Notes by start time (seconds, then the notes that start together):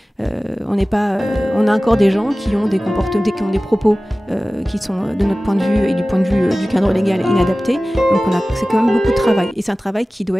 0.25 kick
0.80 F2, kick
1.19 C4
1.34 F3, kick
1.70 A3
1.90 C3 C4, kick
2.12 D#4
2.25 A3
2.30 C4
2.45 G2, kick
2.66 D#4
2.79 A2
2.86 F4
2.99 A#2, kick
3.03 F4
3.35 D4
3.55 F3 G#4, kick
3.90 G#3
4.10 F2, kick
4.65 F3 G#3, kick
5.00 D4
5.21 F2 F3 A3 D#4 A4, kick
5.56 A4
5.60 C4
5.76 F3 A3, kick
6.10 A3
6.30 C3 C4, kick
6.51 D#4
6.65 A3 C4
6.85 A2, kick
7.05 D#4
7.19 A#2
7.24 F4
7.39 C3 G3 C4, kick
7.74 E4
7.94 G3 C5, kick
8.15 A4
8.28 C4 G4
8.48 C3 C5, kick
8.70 A4
8.84 C4 G4
9.04 G3 C5, kick
9.24 A#4
9.39 E4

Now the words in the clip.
on n'est pas, on a encore des gens qui ont des comportements, qui ont des propos qui sont de notre point de vue et du point de vue du cadre légal inadaptés. Donc on a, c'est quand même beaucoup de travail et c'est un travail qui doit